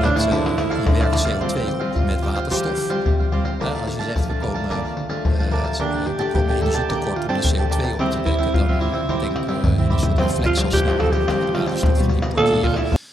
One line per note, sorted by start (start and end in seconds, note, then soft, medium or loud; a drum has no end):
0.00 0.12 A2 medium
0.00 0.29 A2 medium
0.00 0.27 F3 medium
0.00 0.27 A3 medium
0.00 0.16 E4 medium
0.00 0.16 A4 medium
0.00 pandeiro medium
0.00 tamborim medium
0.00 shaker medium
0.04 0.19 D4 medium
0.04 0.27 E4 medium
0.04 0.15 D5 medium
0.04 0.14 F5 medium
0.15 0.29 A2 medium
0.15 1.13 E4 medium
0.15 0.30 A4 medium
0.15 0.30 D5 medium
0.15 0.29 F5 medium
0.15 pandeiro medium
0.15 shaker medium
0.15 surdo soft
0.31 0.55 D3 medium
0.31 0.84 D3 medium
0.31 0.55 F3 medium
0.31 0.55 A3 medium
0.31 0.57 E4 soft
0.31 0.55 E4 medium
0.31 0.57 A4 medium
0.31 0.57 D5 medium
0.31 0.58 F5 medium
0.31 pandeiro medium
0.31 shaker medium
0.31 surdo medium
0.46 pandeiro soft
0.46 tamborim medium
0.46 shaker soft
0.58 0.82 F3 medium
0.58 0.82 A3 medium
0.58 0.82 E4 medium
0.58 muted cavaquinho stroke soft
0.58 pandeiro medium
0.58 tamborim medium
0.58 shaker medium
0.70 0.99 A4 medium
0.70 0.98 D5 medium
0.70 0.98 F5 medium
0.70 pandeiro medium
0.70 shaker medium
0.70 surdo soft
0.86 1.39 A2 medium
0.86 1.21 D3 medium
0.86 1.09 F3 medium
0.86 1.10 A3 medium
0.86 1.10 E4 medium
0.86 pandeiro medium
0.86 tamborim medium
0.86 shaker medium
0.86 surdo loud
1.00 1.12 A4 medium
1.00 1.12 D5 medium
1.00 1.13 F5 medium
1.00 pandeiro soft
1.00 tamborim medium
1.00 shaker soft
1.12 1.36 F3 medium
1.12 1.37 A3 medium
1.12 1.25 E4 medium
1.12 1.37 E4 medium
1.12 1.26 A4 medium
1.12 1.24 D5 medium
1.12 1.23 F5 medium
1.12 pandeiro medium
1.12 tamborim medium
1.12 shaker medium
1.25 1.38 C3 medium
1.25 1.40 A4 medium
1.25 1.39 D5 medium
1.25 1.39 F5 medium
1.25 pandeiro medium
1.25 shaker medium
1.25 surdo soft
1.40 1.93 F3 medium
1.40 1.67 G3 medium
1.40 1.97 C4 medium
1.40 1.67 C4 medium
1.40 1.53 F4 medium
1.40 1.67 F4 medium
1.40 1.54 G4 medium
1.40 1.54 C5 medium
1.40 1.53 F5 medium
1.40 pandeiro medium
1.40 surdo soft
1.55 1.66 G4 soft
1.55 1.67 C5 soft
1.55 1.67 F5 soft
1.55 pandeiro soft
1.67 muted cavaquinho stroke soft
1.67 pandeiro soft
1.80 2.18 G3 medium
1.80 2.18 C4 medium
1.80 2.18 F4 medium
1.80 2.08 G4 medium
1.80 2.08 C5 medium
1.80 2.07 F5 medium
1.80 pandeiro medium
1.96 2.48 C3 medium
1.96 2.50 F4 medium
1.96 pandeiro medium
1.96 surdo medium
2.09 2.21 G4 soft
2.09 2.22 C5 soft
2.09 2.22 F5 soft
2.09 pandeiro soft
2.22 2.39 G3 medium
2.22 2.39 C4 soft
2.22 2.35 F4 soft
2.22 2.40 F4 medium
2.22 2.35 G4 soft
2.22 2.34 C5 soft
2.22 2.33 F5 soft
2.22 pandeiro soft
2.35 2.49 G4 medium
2.35 2.49 C5 medium
2.35 2.48 F5 medium
2.35 pandeiro medium
2.50 3.03 F3 medium
2.50 2.77 G3 soft
2.50 2.77 C4 soft
2.50 2.63 F4 medium
2.50 2.77 F4 medium
2.50 2.63 G4 medium
2.50 3.29 G4 medium
2.50 2.64 C5 medium
2.50 2.63 F5 medium
2.50 pandeiro medium
2.50 surdo soft
2.64 2.90 G4 soft
2.64 2.90 C5 soft
2.64 2.88 F5 soft
2.64 pandeiro soft
2.78 pandeiro medium
2.90 3.28 G3 medium
2.90 3.28 C4 soft
2.90 3.28 F4 medium
2.90 3.04 G4 soft
2.90 3.04 C5 medium
2.90 3.03 F5 medium
2.90 pandeiro medium
3.05 3.58 C3 medium
3.05 muted cavaquinho stroke soft
3.05 pandeiro medium
3.05 surdo medium
3.19 3.31 G4 soft
3.19 3.32 C5 soft
3.19 3.32 F5 soft
3.19 pandeiro soft
3.32 3.49 G3 soft
3.32 3.49 C4 soft
3.32 3.45 F4 medium
3.32 3.49 F4 medium
3.32 3.45 G4 medium
3.32 3.45 C5 medium
3.32 3.44 F5 medium
3.32 pandeiro medium
3.45 3.59 G4 soft
3.45 3.59 C5 soft
3.45 3.58 F5 soft
3.45 pandeiro medium
3.60 4.12 A#2 medium
3.60 3.97 A3 medium
3.60 3.97 D4 soft
3.60 3.98 F4 medium
3.60 3.73 A#4 medium
3.60 3.73 D5 medium
3.60 3.74 F5 medium
3.60 3.73 A5 medium
3.60 pandeiro medium
3.60 surdo soft
3.75 3.86 D5 soft
3.75 3.86 F5 soft
3.75 3.86 A5 soft
3.75 pandeiro soft
3.87 muted cavaquinho stroke soft
3.87 pandeiro medium
3.99 4.24 A3 medium
3.99 4.24 D4 medium
3.99 4.24 F4 medium
3.99 4.28 D5 medium
3.99 4.27 F5 medium
3.99 4.27 A5 medium
3.99 pandeiro medium
4.16 4.68 F3 medium
4.16 pandeiro medium
4.16 surdo medium
4.29 4.66 A3 medium
4.29 4.66 D4 medium
4.29 4.66 F4 medium
4.29 4.41 D5 soft
4.29 4.42 F5 soft
4.29 4.42 A5 soft
4.29 pandeiro soft
4.41 4.55 A#4 soft
4.41 4.55 D5 soft
4.41 4.54 F5 soft
4.41 4.53 A5 soft
4.41 pandeiro soft
4.54 4.69 D5 medium
4.54 4.69 F5 medium
4.54 4.68 A5 medium
4.54 pandeiro medium
4.70 5.22 A#2 medium
4.70 5.07 A3 soft
4.70 5.07 D4 soft
4.70 5.07 F4 medium
4.70 4.83 A#4 medium
4.70 4.83 D5 medium
4.70 4.83 F5 medium
4.70 4.83 A5 medium
4.70 pandeiro medium
4.70 surdo medium
4.84 5.10 D5 soft
4.84 5.09 F5 soft
4.84 5.08 A5 soft
4.84 pandeiro soft
4.97 pandeiro medium
5.09 5.34 A3 medium
5.09 5.34 D4 medium
5.09 5.34 F4 medium
5.09 5.24 D5 soft
5.09 5.23 F5 soft
5.09 5.23 A5 medium
5.09 pandeiro medium
5.25 5.77 F3 medium
5.25 muted cavaquinho stroke soft
5.25 pandeiro medium
5.25 surdo medium
5.39 5.76 A3 medium
5.39 5.76 D4 medium
5.39 5.76 F4 medium
5.39 5.51 D5 soft
5.39 5.52 F5 soft
5.39 5.51 A5 soft
5.39 pandeiro soft
5.51 5.65 A#4 medium
5.51 5.65 D5 medium
5.51 5.64 F5 medium
5.51 5.63 A5 medium
5.51 pandeiro medium
5.64 5.79 D5 soft
5.64 5.78 F5 soft
5.64 5.78 A5 soft
5.64 pandeiro medium
5.79 6.32 A#2 medium
5.79 6.06 A3 soft
5.79 6.08 D4 medium
5.79 6.06 D4 medium
5.79 6.06 G4 medium
5.79 5.92 A#4 medium
5.79 5.93 D5 medium
5.79 5.93 G5 medium
5.79 5.93 A5 medium
5.79 pandeiro medium
5.79 surdo medium
5.94 6.05 D5 soft
5.94 6.06 G5 soft
5.94 6.06 A5 soft
5.94 pandeiro soft
6.06 6.35 G4 medium
6.06 muted cavaquinho stroke soft
6.06 pandeiro soft
6.19 6.43 A3 medium
6.19 6.43 D4 medium
6.19 6.44 G4 medium
6.19 6.47 D5 soft
6.19 6.47 G5 medium
6.19 6.46 A5 medium
6.19 pandeiro medium
6.35 6.87 A#2 medium
6.35 6.63 G4 medium
6.35 pandeiro medium
6.35 surdo medium
6.49 6.85 A3 medium
6.49 6.86 D4 medium
6.49 6.86 G4 medium
6.49 6.61 D5 soft
6.49 6.61 G5 soft
6.49 6.61 A5 soft
6.49 pandeiro soft
6.61 6.76 A4 medium
6.61 6.74 A#4 soft
6.61 6.75 D5 soft
6.61 6.74 G5 soft
6.61 6.73 A5 soft
6.61 pandeiro medium
6.74 7.18 G4 medium
6.74 6.88 D5 medium
6.74 6.88 G5 medium
6.74 6.88 A5 medium
6.74 pandeiro medium
6.89 7.42 A#2 medium
6.89 7.15 A3 soft
6.89 7.15 D4 soft
6.89 7.16 G4 medium
6.89 7.02 A#4 medium
6.89 7.02 D5 medium
6.89 7.02 G5 medium
6.89 7.02 A5 medium
6.89 pandeiro medium
6.89 surdo medium
7.04 7.29 D5 soft
7.04 7.29 G5 soft
7.04 7.28 A5 soft
7.04 pandeiro soft
7.16 7.29 F4 medium
7.16 pandeiro medium
7.29 7.53 A3 medium
7.29 7.68 C4 medium
7.29 7.53 D4 medium
7.29 7.53 G4 medium
7.29 7.43 D5 soft
7.29 7.43 G5 soft
7.29 7.42 A5 medium
7.29 pandeiro medium
7.44 7.96 A#2 medium
7.44 muted cavaquinho stroke soft
7.44 pandeiro medium
7.44 surdo medium
7.58 7.95 A3 medium
7.58 7.95 D4 medium
7.58 7.96 G4 medium
7.58 7.70 D5 soft
7.58 7.71 G5 soft
7.58 7.71 A5 soft
7.58 pandeiro soft
7.70 7.84 A#4 medium
7.70 7.84 D5 medium
7.70 7.83 G5 medium
7.70 7.82 A5 medium
7.70 pandeiro medium
7.84 7.98 D5 soft
7.84 7.98 G5 soft
7.84 7.97 A5 soft
7.84 pandeiro medium
7.99 8.51 C3 medium
7.99 8.36 G3 medium
7.99 8.36 C4 medium
7.99 8.12 C4 medium
7.99 8.12 E4 medium
7.99 8.36 E4 medium
7.99 8.12 G4 medium
7.99 8.12 C5 medium
7.99 8.12 E5 medium
7.99 pandeiro medium
7.99 surdo soft
8.14 8.25 G4 soft
8.14 8.26 C5 soft
8.14 8.26 E5 soft
8.14 pandeiro soft
8.26 8.55 E4 medium
8.26 muted cavaquinho stroke soft
8.26 pandeiro medium
8.26 surdo medium
8.39 8.54 G3 medium
8.39 8.63 C4 medium
8.39 8.63 E4 medium
8.39 8.67 G4 soft
8.39 8.66 C5 medium
8.39 8.66 E5 medium
8.39 pandeiro medium
8.54 8.67 G3 medium
8.54 8.82 F4 medium
8.54 pandeiro medium
8.54 surdo medium
8.68 9.05 G3 medium
8.68 9.05 C4 medium
8.68 9.05 E4 medium
8.68 8.80 G4 soft
8.68 8.81 C5 soft
8.68 8.81 E5 soft
8.68 pandeiro soft
8.80 9.63 E4 medium
8.80 8.94 E4 soft
8.80 8.94 G4 soft
8.80 8.93 C5 soft
8.80 8.92 E5 soft
8.80 pandeiro medium
8.93 9.08 G4 medium
8.93 9.08 C5 medium
8.93 9.07 E5 medium
8.93 pandeiro medium
9.09 9.61 C3 medium
9.09 9.46 G3 soft
9.09 9.46 C4 medium
9.09 9.21 E4 medium
9.09 9.46 E4 medium
9.09 9.22 G4 medium
9.09 9.22 C5 medium
9.09 9.22 E5 medium
9.09 pandeiro medium
9.09 surdo medium
9.23 9.49 G4 soft
9.23 9.48 C5 soft
9.23 9.47 E5 soft
9.23 pandeiro soft
9.36 pandeiro medium
9.36 tamborim medium
9.48 9.63 G3 medium
9.48 9.72 C4 medium
9.48 9.72 E4 medium
9.48 9.63 G4 soft
9.48 9.62 C5 medium
9.48 9.62 E5 medium
9.48 pandeiro medium
9.64 9.77 G3 medium
9.64 muted cavaquinho stroke soft
9.64 surdo medium
9.64 pandeiro medium
9.64 surdo medium
9.78 10.14 G3 medium
9.78 10.15 C4 medium
9.78 10.15 E4 medium
9.78 9.89 G4 soft
9.78 9.90 C5 soft
9.78 9.90 E5 soft
9.78 surdo medium
9.78 pandeiro soft
9.90 10.03 E4 medium
9.90 10.03 G4 medium
9.90 10.02 C5 medium
9.90 10.01 E5 medium
9.90 pandeiro medium
9.90 surdo medium
10.02 10.17 G4 soft
10.02 10.17 C5 soft
10.02 10.16 E5 soft
10.02 pandeiro medium
10.02 surdo medium
10.18 10.70 F3 medium
10.18 10.65 F3 medium
10.18 10.55 G3 medium
10.18 10.55 C4 medium
10.18 10.31 C4 medium
10.18 10.55 F4 medium
10.18 pandeiro medium
10.18 tamborim medium
10.18 shaker medium
10.18 surdo medium
10.33 pandeiro soft
10.33 shaker soft
10.45 10.58 F4 medium
10.45 pandeiro medium
10.45 surdo medium
10.57 10.81 G3 medium
10.57 10.81 C4 medium
10.57 10.82 F4 medium
10.57 pandeiro medium
10.57 tamborim medium
10.57 shaker medium
10.73 11.25 C3 soft
10.73 10.96 F3 medium
10.73 11.01 G4 loud
10.73 pandeiro medium
10.73 shaker medium
10.73 surdo medium
10.87 11.24 G3 medium
10.87 11.24 C4 medium
10.87 11.24 F4 medium
10.87 pandeiro soft
10.87 tamborim medium
10.87 shaker soft
10.99 11.23 F3 medium
10.99 11.14 A4 medium
10.99 pandeiro medium
10.99 tamborim medium
11.12 11.56 G4 medium
11.12 pandeiro medium
11.12 shaker medium
11.27 11.80 F3 medium
11.27 11.74 F3 medium
11.27 11.44 G3 medium
11.27 11.44 C4 medium
11.27 11.44 F4 medium
11.27 pandeiro medium
11.27 tamborim medium
11.27 shaker medium
11.27 surdo medium
11.42 pandeiro soft
11.42 shaker soft
11.54 11.91 G3 medium
11.54 11.91 C4 medium
11.54 11.68 F4 medium
11.54 11.92 F4 medium
11.54 pandeiro medium
11.54 tamborim medium
11.67 12.09 C4 medium
11.67 pandeiro medium
11.67 shaker medium
11.82 11.94 F3 medium
11.82 pandeiro medium
11.82 tamborim medium
11.82 shaker medium
11.82 surdo loud
11.96 12.31 B2 medium
11.96 12.33 G3 medium
11.96 12.33 F4 medium
11.96 pandeiro soft
11.96 shaker soft
12.09 pandeiro medium
12.09 shaker medium
12.22 pandeiro medium
12.22 tamborim medium
12.22 shaker medium
12.37 12.89 A#2 medium
12.37 12.83 A#2 medium
12.37 12.53 A3 medium
12.37 12.53 D4 medium
12.37 12.54 F4 medium
12.37 12.66 A4 loud
12.37 pandeiro medium
12.37 tamborim medium
12.37 shaker medium
12.37 surdo medium
12.52 pandeiro soft
12.52 shaker soft
12.63 12.72 A3 medium
12.63 12.72 D4 medium
12.63 12.72 F4 medium
12.63 12.79 F4 medium
12.63 pandeiro medium
12.63 surdo medium
12.76 12.96 A3 medium
12.76 12.96 D4 medium
12.76 12.96 E4 medium
12.76 12.96 F4 medium
12.76 pandeiro medium
12.76 tamborim medium
12.76 shaker medium
12.91 12.96 A#2 medium
12.91 12.96 F3 medium
12.91 pandeiro medium
12.91 shaker medium
12.91 surdo medium